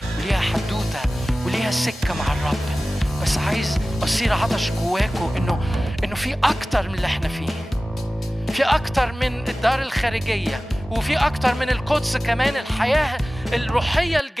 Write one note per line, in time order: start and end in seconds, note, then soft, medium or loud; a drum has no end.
0.00 0.20 A1 medium
0.18 snare soft
0.30 0.88 A1 medium
0.30 kick medium
0.30 open hi-hat medium
0.55 snare loud
0.55 open hi-hat medium
0.79 open hi-hat medium
1.03 1.23 B1 loud
1.03 kick loud
1.03 open hi-hat medium
1.28 1.87 B2 medium
1.28 kick medium
1.28 open hi-hat medium
1.53 snare loud
1.53 open hi-hat medium
1.77 open hi-hat medium
2.02 2.22 G1 loud
2.02 kick loud
2.02 crash loud
2.16 snare soft
2.26 2.79 D2 medium
2.26 kick medium
2.26 open hi-hat medium
2.51 snare loud
2.51 open hi-hat medium
2.77 2.96 G1 medium
2.77 open hi-hat medium
3.00 3.21 D2 loud
3.00 kick loud
3.00 open hi-hat medium
3.26 3.78 D2 medium
3.26 kick medium
3.26 open hi-hat medium
3.51 snare loud
3.51 open hi-hat medium
3.76 4.15 A1 medium
3.76 kick loud
3.76 open hi-hat medium
4.01 open hi-hat medium
4.14 snare soft
4.25 4.83 A1 medium
4.25 kick medium
4.25 open hi-hat medium
4.50 snare loud
4.50 open hi-hat medium
4.75 open hi-hat medium
5.00 5.19 B1 medium
5.00 kick loud
5.00 snare medium
5.14 snare medium
5.24 5.44 B1 medium
5.37 mid tom medium
5.48 5.87 A1 loud
5.48 mid tom medium
5.74 floor tom loud
5.87 floor tom medium
5.98 6.57 G1 medium
5.98 kick loud
5.98 closed hi-hat medium
6.24 closed hi-hat medium
6.49 snare loud
6.49 closed hi-hat medium
6.73 6.92 G1 medium
6.73 kick medium
6.73 closed hi-hat medium
6.98 7.17 D2 medium
6.98 kick medium
6.98 closed hi-hat medium
7.22 7.61 E2 medium
7.22 kick medium
7.22 closed hi-hat medium
7.47 snare medium
7.47 closed hi-hat medium
7.72 8.50 A1 medium
7.72 kick medium
7.72 closed hi-hat soft
7.97 closed hi-hat medium
8.22 closed hi-hat medium
8.48 snare medium
8.48 closed hi-hat medium
8.71 8.91 A1 medium
8.71 kick medium
8.71 closed hi-hat medium
8.97 9.07 B1 medium
8.97 kick medium
8.97 closed hi-hat medium
9.22 9.80 B1 medium
9.22 kick medium
9.22 closed hi-hat medium
9.46 snare medium
9.46 closed hi-hat medium
9.72 closed hi-hat medium
9.96 10.54 G1 medium
9.96 kick loud
9.96 closed hi-hat medium
10.21 closed hi-hat medium
10.46 snare medium
10.46 closed hi-hat medium
10.70 10.90 G1 medium
10.70 kick medium
10.70 closed hi-hat medium
10.95 11.15 D2 medium
10.95 kick medium
10.95 closed hi-hat medium
11.20 11.59 D2 medium
11.20 kick medium
11.20 closed hi-hat medium
11.45 snare medium
11.45 closed hi-hat medium
11.70 12.48 A1 medium
11.70 kick medium
11.70 closed hi-hat soft
11.95 closed hi-hat medium
12.20 closed hi-hat medium
12.45 snare medium
12.45 closed hi-hat medium
12.69 12.89 A2 medium
12.69 kick medium
12.69 closed hi-hat medium
12.94 13.04 B1 medium
12.94 kick medium
12.94 closed hi-hat medium
13.19 13.78 B1 medium
13.19 kick medium
13.19 closed hi-hat medium
13.45 snare medium
13.56 high tom soft
13.69 mid tom medium
13.81 floor tom medium
13.94 14.20 G1 medium
13.94 kick medium
13.94 closed hi-hat medium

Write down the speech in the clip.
وليها حدوتة وليها سكة مع الرب. بس عايز أصير عطش جواكم إنه إنه في أكتر من اللي إحنا فيه. في أكتر من الدار الخارجية وفي أكتر من القدس كمان الحياة الروحية